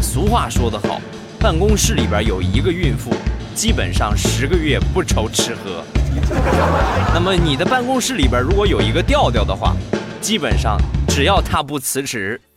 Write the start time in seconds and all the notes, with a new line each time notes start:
0.14 B1, closed hi-hat
0.27 C#2, kick, closed hi-hat
0.43 closed hi-hat
0.56 F#2, kick, snare, closed hi-hat
0.71 closed hi-hat
0.84 snare
1.00 closed hi-hat
1.13 closed hi-hat
1.29 closed hi-hat
1.41 C#2, kick, closed hi-hat
1.56 closed hi-hat
1.69 kick, closed hi-hat
1.84 C#2, kick, closed hi-hat
1.98 E2, snare
2.14 closed hi-hat
2.26 kick, closed hi-hat
2.42 F#2, closed hi-hat
2.54 G#2, kick, closed hi-hat
2.70 closed hi-hat
2.83 C#3, kick, snare, closed hi-hat
2.99 closed hi-hat
3.11 snare
3.26 kick, snare, closed hi-hat
3.40 open hi-hat
3.56 closed hi-hat
3.68 F#1, kick, closed hi-hat
3.84 closed hi-hat
3.96 kick, closed hi-hat
4.11 F#1, kick, closed hi-hat
4.25 A1, snare
4.41 closed hi-hat
4.53 kick, closed hi-hat
4.68 B1, closed hi-hat
4.81 C#2, kick, closed hi-hat
4.98 closed hi-hat
5.11 F#2, kick, snare, closed hi-hat
5.26 closed hi-hat
5.39 snare
5.54 snare, closed hi-hat
5.67 closed hi-hat
5.82 closed hi-hat
5.95 C#2, kick, closed hi-hat
6.11 closed hi-hat
6.23 kick, closed hi-hat
6.38 C#2, kick, closed hi-hat
6.52 E2, snare
6.68 closed hi-hat
6.80 kick, closed hi-hat
6.96 F#2, closed hi-hat
7.08 G#2, kick, closed hi-hat
7.24 closed hi-hat
7.38 C#3, kick, snare, closed hi-hat
7.53 closed hi-hat
7.66 snare
7.81 snare, closed hi-hat
7.94 closed hi-hat
8.10 closed hi-hat
8.22 F#1, kick, closed hi-hat
8.38 closed hi-hat
8.51 kick, closed hi-hat
8.66 F#1, kick, closed hi-hat
8.79 A1, snare
8.95 closed hi-hat
9.08 kick, closed hi-hat
9.22 B1, closed hi-hat
9.36 C#2, kick, closed hi-hat
9.52 closed hi-hat
9.65 F#2, kick, snare, closed hi-hat
9.80 closed hi-hat
9.93 snare
10.09 snare, closed hi-hat
10.22 closed hi-hat
10.38 closed hi-hat
10.51 C#2, kick, closed hi-hat
10.79 kick, closed hi-hat
10.94 C#2, kick, closed hi-hat
11.08 E2, snare
11.37 kick, closed hi-hat
11.52 F#2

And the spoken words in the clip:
俗话说得好，办公室里边有一个孕妇，基本上十个月不愁吃喝。那么你的办公室里边如果有一个调调的话，基本上只要他不辞职，